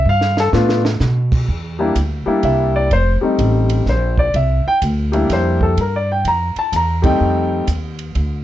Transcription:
0.05 G2
0.09 F5
0.21 snare
0.37 A4, snare
0.53 A2 A3 B3 D4 F4, snare
0.69 snare
0.85 snare
1.00 B2, snare, hi-hat pedal
1.32 kick, crash
1.48 E2, kick
1.79 G3 A#3 D4 E4
1.96 D2, kick, hi-hat pedal, ride
2.26 G3 A#3 D4 E4, muted upright bass stroke
2.43 C2 E5, kick, ride
2.76 D5
2.91 F1 C5, kick, ride
3.21 G3 A3 C4 D#4
3.39 A1, kick, hi-hat pedal, ride
3.70 ride
3.86 A#1 C5, kick, snare
4.18 D5, kick
4.34 C2 E5, kick, ride
4.65 G5, muted upright bass stroke
4.82 D2, kick, hi-hat pedal, ride
5.12 G3 A#3 D4 E4, ride
5.29 F2 C5, kick, snare, ride
5.61 A4, kick
5.77 G2 A#4, kick, ride
5.96 D5
6.12 G5
6.25 F2 A#5, kick, ride
6.56 A5, muted upright bass stroke, ride
6.72 E2 A#5, kick, hi-hat pedal, ride
7.02 G3 A3 C4 D#4 G5, kick, ride
7.20 F2
7.67 D#2, kick, hi-hat pedal, ride
7.99 ride
8.15 D2, kick, ride

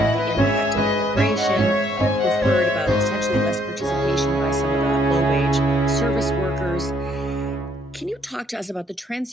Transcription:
Already playing: C#4 E4 D#5
0.00 A2 F#5
0.17 B4 D#5
0.36 G#1 G#2 C#4 G#4 C#5 E5
0.76 G#1 G#2 C#4 B4 D#5
1.16 G#1 G#2 C#4 E4 C#5 E5
1.37 D#5 F#5
1.57 G#1 G#2 C#4 C#5 E5
1.99 G#1 G#2 C4 C5 D#5 G#5
2.20 D#5 F#5
2.42 G#1 G#2 C4 C#5 E5
2.86 G#1 G#2 C4 D#4 F#4 C5 D#5
3.32 G#1 G#2 C4
3.80 C#2 C#3 C#4 E4 G#4 C#5
3.87 C#4
3.94 E4
4.01 G#4
4.08 E5

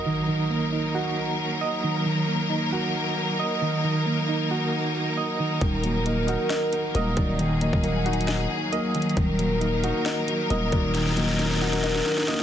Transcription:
Already playing: F#3 A#3 D#4 F#4 A#4 D#5, impact
0.06 D#3
0.28 D#3
0.50 A#3
0.72 D#4
0.95 F#4
1.61 D#5
1.84 D#3
2.06 D#3
2.28 A#3
2.50 D#4
2.72 F#4
3.39 D#5
3.62 D#3
3.84 D#3
4.06 A#3
4.28 D#4
4.51 F#4
5.17 D#5
5.40 D#3
5.61 D#1 D#3 F#3 A#4, kick, closed hi-hat
5.83 F#3 A#3, closed hi-hat
6.06 A#3 D#4, closed hi-hat
6.27 D#4 F#4, closed hi-hat
6.50 D#5, snare, closed hi-hat
6.73 D#4, closed hi-hat
6.95 D#1 A#3 D#5, closed hi-hat
7.16 D#1 D#3 F#3 D5, kick, closed hi-hat
7.39 D#3 G#4, closed hi-hat
7.61 F#3 A#3 D#5, closed hi-hat
7.73 D#1, kick
7.83 A#3 D#4 F#5, closed hi-hat
8.05 D#4 F#4, closed hi-hat
8.13 closed hi-hat
8.21 closed hi-hat
8.27 D#5, snare, closed hi-hat
8.50 D#4
8.72 A#3 D#5, closed hi-hat
8.94 D#3 F#3, closed hi-hat, open hi-hat
9.02 closed hi-hat
9.10 closed hi-hat
9.16 D#1 D#3 A#3 D#4 A#4, kick, closed hi-hat
9.39 F#3 A#3, closed hi-hat
9.61 A#3 D#4, closed hi-hat
9.84 D#4 F#4, closed hi-hat
10.05 D#5, snare, closed hi-hat
10.27 D#4, closed hi-hat
10.50 D#1 A#3 D#5, closed hi-hat
10.72 D#1 D#3 F#3 D5, kick, closed hi-hat
10.95 D#3 D#4, snare, closed hi-hat
11.01 snare
11.06 snare
11.12 snare
11.16 F#3 A#3 D#5, snare, closed hi-hat
11.23 snare
11.29 snare, closed hi-hat
11.34 snare
11.39 A#3 D#4 A#4, snare, closed hi-hat
11.45 snare
11.51 snare
11.56 snare
11.61 D#4 F#4, snare, closed hi-hat
11.67 snare
11.73 snare, closed hi-hat
11.78 snare
11.83 D#5, snare, closed hi-hat
11.89 snare
11.95 snare
12.01 snare
12.06 D#4, snare
12.12 snare
12.18 snare
12.23 snare
12.28 A#3 D#5, snare, closed hi-hat
12.34 snare

